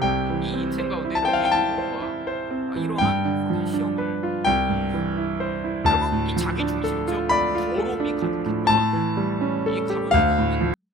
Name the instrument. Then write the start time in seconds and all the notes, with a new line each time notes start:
grand piano
Already playing: C3
0.02 C2 G5
0.30 E3
0.54 C4
0.79 C5
1.05 E4
1.15 A5
1.25 C5 G5
1.33 F5
1.45 G5
1.52 E4 A5
1.78 C5
2.02 E4
2.27 C5
2.51 C4
2.76 E3
2.98 G2 G5
3.25 D3
3.50 F3
3.73 D4
3.98 B4
4.23 F4
4.45 C2 G5
4.70 G2
4.94 E3
5.17 E4
5.40 C5
5.64 E4
5.84 D2 A5
6.12 A2
6.36 F3
6.60 D4
6.84 A4
7.08 F4
7.29 D5 B5
7.55 F4
7.77 A4
8.00 D4
8.22 F3
8.45 A2
8.67 A2 A5
8.93 E3
9.17 G3
9.41 C#4
9.66 A4
9.90 G4
10.11 D2 F5
10.38 A2
10.61 F3